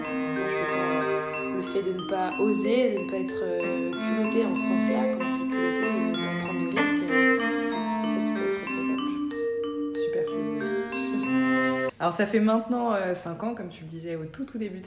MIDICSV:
0, 0, Header, 1, 4, 480
1, 0, Start_track
1, 0, Tempo, 645856
1, 36, Time_signature, 7, 3, 24, 8
1, 2676, Tempo, 632911
1, 6036, Tempo, 643087
1, 8921, End_track
2, 0, Start_track
2, 0, Title_t, "Vibraphone"
2, 0, Program_c, 0, 11
2, 35, Note_on_c, 0, 60, 65
2, 213, Note_off_c, 0, 60, 0
2, 269, Note_on_c, 0, 67, 63
2, 448, Note_off_c, 0, 67, 0
2, 511, Note_on_c, 0, 60, 58
2, 689, Note_off_c, 0, 60, 0
2, 752, Note_on_c, 0, 67, 64
2, 931, Note_off_c, 0, 67, 0
2, 992, Note_on_c, 0, 60, 55
2, 1172, Note_off_c, 0, 60, 0
2, 1240, Note_on_c, 0, 65, 58
2, 1419, Note_off_c, 0, 65, 0
2, 1477, Note_on_c, 0, 63, 60
2, 1658, Note_off_c, 0, 63, 0
2, 1721, Note_on_c, 0, 60, 71
2, 1900, Note_off_c, 0, 60, 0
2, 1967, Note_on_c, 0, 72, 66
2, 2144, Note_off_c, 0, 72, 0
2, 2208, Note_on_c, 0, 60, 57
2, 2384, Note_off_c, 0, 60, 0
2, 2442, Note_on_c, 0, 69, 71
2, 2619, Note_off_c, 0, 69, 0
2, 2677, Note_on_c, 0, 60, 55
2, 2858, Note_off_c, 0, 60, 0
2, 2924, Note_on_c, 0, 65, 65
2, 3102, Note_off_c, 0, 65, 0
2, 3163, Note_on_c, 0, 60, 68
2, 3342, Note_off_c, 0, 60, 0
2, 3405, Note_on_c, 0, 60, 73
2, 3584, Note_off_c, 0, 60, 0
2, 3647, Note_on_c, 0, 72, 72
2, 3824, Note_off_c, 0, 72, 0
2, 3891, Note_on_c, 0, 60, 66
2, 4066, Note_off_c, 0, 60, 0
2, 4133, Note_on_c, 0, 69, 71
2, 4306, Note_off_c, 0, 69, 0
2, 4368, Note_on_c, 0, 60, 62
2, 4543, Note_off_c, 0, 60, 0
2, 4603, Note_on_c, 0, 65, 70
2, 4779, Note_off_c, 0, 65, 0
2, 4841, Note_on_c, 0, 60, 67
2, 5017, Note_off_c, 0, 60, 0
2, 5076, Note_on_c, 0, 62, 78
2, 5255, Note_off_c, 0, 62, 0
2, 5316, Note_on_c, 0, 70, 67
2, 5494, Note_off_c, 0, 70, 0
2, 5555, Note_on_c, 0, 62, 69
2, 5735, Note_off_c, 0, 62, 0
2, 5798, Note_on_c, 0, 82, 73
2, 5977, Note_off_c, 0, 82, 0
2, 6043, Note_on_c, 0, 62, 65
2, 6218, Note_off_c, 0, 62, 0
2, 6277, Note_on_c, 0, 67, 62
2, 6454, Note_off_c, 0, 67, 0
2, 6512, Note_on_c, 0, 60, 70
2, 6691, Note_off_c, 0, 60, 0
2, 6747, Note_on_c, 0, 62, 75
2, 6928, Note_off_c, 0, 62, 0
2, 6991, Note_on_c, 0, 70, 65
2, 7171, Note_off_c, 0, 70, 0
2, 7233, Note_on_c, 0, 62, 64
2, 7412, Note_off_c, 0, 62, 0
2, 7469, Note_on_c, 0, 70, 72
2, 7651, Note_off_c, 0, 70, 0
2, 7711, Note_on_c, 0, 62, 58
2, 7893, Note_off_c, 0, 62, 0
2, 7957, Note_on_c, 0, 67, 71
2, 8137, Note_off_c, 0, 67, 0
2, 8195, Note_on_c, 0, 60, 65
2, 8376, Note_off_c, 0, 60, 0
2, 8428, Note_on_c, 0, 60, 72
2, 8611, Note_off_c, 0, 60, 0
2, 8676, Note_on_c, 0, 72, 67
2, 8856, Note_off_c, 0, 72, 0
2, 8921, End_track
3, 0, Start_track
3, 0, Title_t, "Cello"
3, 0, Program_c, 1, 42
3, 22, Note_on_c, 1, 51, 84
3, 1439, Note_off_c, 1, 51, 0
3, 2696, Note_on_c, 1, 55, 62
3, 2801, Note_off_c, 1, 55, 0
3, 2926, Note_on_c, 1, 57, 77
3, 3260, Note_off_c, 1, 57, 0
3, 3408, Note_on_c, 1, 57, 81
3, 3855, Note_off_c, 1, 57, 0
3, 3889, Note_on_c, 1, 60, 70
3, 3995, Note_off_c, 1, 60, 0
3, 4119, Note_on_c, 1, 60, 77
3, 4359, Note_on_c, 1, 57, 80
3, 4370, Note_off_c, 1, 60, 0
3, 4597, Note_off_c, 1, 57, 0
3, 4608, Note_on_c, 1, 53, 83
3, 4936, Note_off_c, 1, 53, 0
3, 5076, Note_on_c, 1, 62, 93
3, 5183, Note_off_c, 1, 62, 0
3, 5321, Note_on_c, 1, 60, 99
3, 5541, Note_off_c, 1, 60, 0
3, 5559, Note_on_c, 1, 58, 81
3, 5797, Note_on_c, 1, 57, 80
3, 5808, Note_off_c, 1, 58, 0
3, 6276, Note_on_c, 1, 55, 76
3, 6288, Note_off_c, 1, 57, 0
3, 6634, Note_off_c, 1, 55, 0
3, 7729, Note_on_c, 1, 57, 58
3, 7965, Note_on_c, 1, 58, 70
3, 7976, Note_off_c, 1, 57, 0
3, 8324, Note_off_c, 1, 58, 0
3, 8439, Note_on_c, 1, 60, 89
3, 8921, Note_off_c, 1, 60, 0
3, 8921, End_track
4, 0, Start_track
4, 0, Title_t, "French horn"
4, 0, Program_c, 2, 60
4, 8440, Note_on_c, 2, 48, 80
4, 8921, Note_off_c, 2, 48, 0
4, 8921, End_track
0, 0, End_of_file